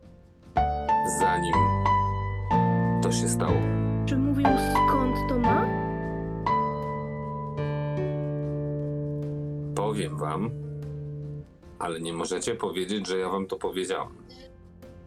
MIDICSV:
0, 0, Header, 1, 4, 480
1, 0, Start_track
1, 0, Tempo, 650054
1, 416, Time_signature, 6, 3, 24, 8
1, 3776, Tempo, 680272
1, 4736, Tempo, 726392
1, 5216, Tempo, 770218
1, 5696, Tempo, 828729
1, 6176, Tempo, 862069
1, 8584, End_track
2, 0, Start_track
2, 0, Title_t, "Felt piano"
2, 0, Program_c, 0, 0
2, 421, Note_on_c, 0, 78, 74
2, 642, Note_off_c, 0, 78, 0
2, 655, Note_on_c, 0, 81, 78
2, 882, Note_off_c, 0, 81, 0
2, 893, Note_on_c, 0, 81, 81
2, 1118, Note_off_c, 0, 81, 0
2, 1130, Note_on_c, 0, 83, 91
2, 1356, Note_off_c, 0, 83, 0
2, 1369, Note_on_c, 0, 83, 96
2, 1823, Note_off_c, 0, 83, 0
2, 1850, Note_on_c, 0, 81, 65
2, 3022, Note_off_c, 0, 81, 0
2, 3284, Note_on_c, 0, 79, 77
2, 3509, Note_on_c, 0, 83, 104
2, 3512, Note_off_c, 0, 79, 0
2, 4005, Note_on_c, 0, 81, 74
2, 4014, Note_off_c, 0, 83, 0
2, 4706, Note_off_c, 0, 81, 0
2, 4729, Note_on_c, 0, 83, 75
2, 5669, Note_off_c, 0, 83, 0
2, 8584, End_track
3, 0, Start_track
3, 0, Title_t, "Nylon-string guitar"
3, 0, Program_c, 1, 24
3, 411, Note_on_c, 1, 38, 61
3, 1132, Note_off_c, 1, 38, 0
3, 1135, Note_on_c, 1, 43, 67
3, 1827, Note_off_c, 1, 43, 0
3, 1853, Note_on_c, 1, 46, 60
3, 1857, Note_on_c, 1, 53, 51
3, 1865, Note_on_c, 1, 58, 54
3, 1869, Note_on_c, 1, 60, 50
3, 1875, Note_on_c, 1, 65, 61
3, 2545, Note_off_c, 1, 46, 0
3, 2546, Note_off_c, 1, 53, 0
3, 2551, Note_off_c, 1, 58, 0
3, 2553, Note_off_c, 1, 60, 0
3, 2556, Note_off_c, 1, 65, 0
3, 2564, Note_on_c, 1, 45, 58
3, 2567, Note_on_c, 1, 52, 50
3, 2572, Note_on_c, 1, 57, 48
3, 2572, Note_on_c, 1, 61, 52
3, 2580, Note_on_c, 1, 64, 63
3, 3262, Note_off_c, 1, 52, 0
3, 3262, Note_off_c, 1, 57, 0
3, 3264, Note_off_c, 1, 61, 0
3, 3268, Note_off_c, 1, 64, 0
3, 3283, Note_on_c, 1, 43, 59
3, 3288, Note_on_c, 1, 50, 54
3, 3289, Note_off_c, 1, 45, 0
3, 3296, Note_on_c, 1, 59, 56
3, 3298, Note_on_c, 1, 62, 55
3, 3302, Note_on_c, 1, 67, 60
3, 3979, Note_off_c, 1, 43, 0
3, 3985, Note_off_c, 1, 59, 0
3, 3985, Note_off_c, 1, 62, 0
3, 3986, Note_off_c, 1, 67, 0
3, 4008, Note_off_c, 1, 50, 0
3, 4008, Note_on_c, 1, 45, 69
3, 4013, Note_on_c, 1, 52, 52
3, 4020, Note_on_c, 1, 55, 54
3, 4023, Note_on_c, 1, 61, 56
3, 4029, Note_on_c, 1, 67, 60
3, 4707, Note_off_c, 1, 52, 0
3, 4714, Note_off_c, 1, 61, 0
3, 4716, Note_off_c, 1, 67, 0
3, 4736, Note_off_c, 1, 45, 0
3, 4740, Note_on_c, 1, 38, 65
3, 4742, Note_off_c, 1, 55, 0
3, 5448, Note_on_c, 1, 50, 54
3, 5695, Note_on_c, 1, 66, 54
3, 6146, Note_off_c, 1, 66, 0
3, 7615, Note_off_c, 1, 50, 0
3, 7618, Note_off_c, 1, 38, 0
3, 8584, End_track
4, 0, Start_track
4, 0, Title_t, "Upright bass"
4, 0, Program_c, 2, 32
4, 419, Note_on_c, 2, 38, 77
4, 1123, Note_off_c, 2, 38, 0
4, 1135, Note_on_c, 2, 31, 65
4, 1841, Note_off_c, 2, 31, 0
4, 1859, Note_on_c, 2, 34, 68
4, 2562, Note_off_c, 2, 34, 0
4, 2580, Note_on_c, 2, 33, 68
4, 3282, Note_off_c, 2, 33, 0
4, 3301, Note_on_c, 2, 31, 75
4, 4001, Note_off_c, 2, 31, 0
4, 4013, Note_on_c, 2, 33, 72
4, 4724, Note_off_c, 2, 33, 0
4, 8584, End_track
0, 0, End_of_file